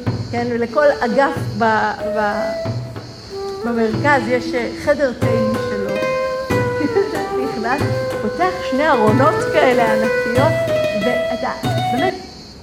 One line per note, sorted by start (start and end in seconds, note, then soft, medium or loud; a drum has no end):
0.06 frame drum medium
0.06 darbuka dum medium
0.38 darbuka tek soft
0.38 frame drum medium
0.70 1.04 A4 medium
1.03 1.35 B4 medium
1.36 frame drum medium
1.36 darbuka dum medium
1.68 darbuka ka soft
1.85 darbuka ka soft
2.00 2.33 D#5 medium
2.00 darbuka tek medium
2.00 frame drum medium
2.32 2.64 E5 medium
2.32 darbuka ka soft
2.65 frame drum medium
2.65 darbuka dum medium
2.82 darbuka ka soft
2.96 darbuka tek medium
2.96 frame drum medium
3.30 3.63 G4 medium
3.30 darbuka ka soft
3.46 darbuka ka soft
3.62 3.69 A4 medium
3.62 darbuka ka soft
3.68 3.77 B4 medium
3.75 3.94 A4 medium
3.92 4.89 E4 medium
3.92 frame drum medium
3.92 darbuka dum medium
4.11 darbuka ka soft
4.28 darbuka ka soft
4.58 darbuka tek medium
4.58 frame drum medium
4.92 darbuka ka soft
5.22 5.52 C5 medium
5.22 5.88 C5 medium
5.22 riq medium
5.22 frame drum medium
5.22 darbuka dum medium
5.38 riq soft
5.54 5.86 B4 medium
5.54 riq medium
5.54 darbuka tek medium
5.54 frame drum medium
5.85 6.52 C5 medium
5.85 6.02 C5 medium
5.85 darbuka ka soft
5.95 6.91 D#5 medium
6.02 6.56 C5 medium
6.02 riq soft
6.50 7.59 B4 medium
6.50 6.84 B4 medium
6.50 riq medium
6.50 darbuka dum medium
6.50 frame drum medium
6.67 riq soft
6.83 7.16 A4 medium
6.83 darbuka ka soft
7.15 7.44 G4 medium
7.15 8.42 G4 medium
7.15 riq medium
7.15 darbuka tek medium
7.15 frame drum medium
7.42 7.53 A4 medium
7.47 riq soft
7.47 darbuka ka soft
7.51 7.61 G4 medium
7.60 7.72 F#4 medium
7.60 riq soft
7.70 7.79 G4 medium
7.70 7.85 B4 medium
7.78 8.43 C5 medium
7.78 8.13 C5 medium
7.78 riq medium
7.78 darbuka dum medium
7.78 frame drum loud
7.95 riq soft
8.10 8.46 B4 medium
8.10 riq medium
8.10 darbuka tek medium
8.10 frame drum medium
8.43 9.00 C5 medium
8.43 8.94 C5 medium
8.43 darbuka ka soft
8.59 riq soft
8.75 riq soft
8.92 9.09 B4 medium
8.92 9.79 B4 medium
9.07 9.42 A4 medium
9.07 9.17 A4 medium
9.07 riq medium
9.07 frame drum medium
9.07 darbuka dum medium
9.18 9.26 A4 medium
9.23 9.31 A4 medium
9.23 riq soft
9.31 9.39 A4 medium
9.40 9.46 A4 medium
9.40 9.72 B4 medium
9.40 darbuka ka soft
9.47 9.54 A4 medium
9.54 9.61 A4 medium
9.61 10.79 A4 medium
9.71 10.06 C5 loud
9.71 9.86 C5 medium
9.71 riq medium
9.71 darbuka tek medium
9.71 frame drum medium
9.80 9.93 B4 medium
9.87 10.10 C5 medium
10.03 11.13 B4 medium
10.03 10.35 B4 medium
10.03 riq soft
10.03 darbuka ka soft
10.20 riq soft
10.35 10.73 E5 medium
10.35 10.69 E5 loud
10.35 riq medium
10.35 darbuka dum medium
10.35 frame drum loud
10.52 riq soft
10.68 10.82 D#5 medium
10.68 11.00 D#5 loud
10.68 riq soft
10.68 darbuka tek medium
10.68 frame drum medium
10.76 10.90 E5 medium
10.84 11.07 D#5 medium
11.01 11.93 E5 medium
11.01 11.36 E5 medium
11.01 darbuka ka soft
11.16 riq soft
11.33 riq soft
11.63 11.77 F#5 medium
11.63 11.73 F#5 loud
11.63 riq medium
11.63 frame drum medium
11.63 darbuka dum loud
11.72 11.80 E5 loud
11.78 12.10 F#5 medium
11.78 11.99 F#5 loud
11.78 riq soft
11.97 12.10 E5 loud
11.97 12.10 E5 medium
11.97 darbuka ka soft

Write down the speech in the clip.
כן? ולכל אגף ב, ב, במרכז יש חדר תה משלו. נכנס, פותח שני ארונות כאלה ענקיות, ואתה, באמת,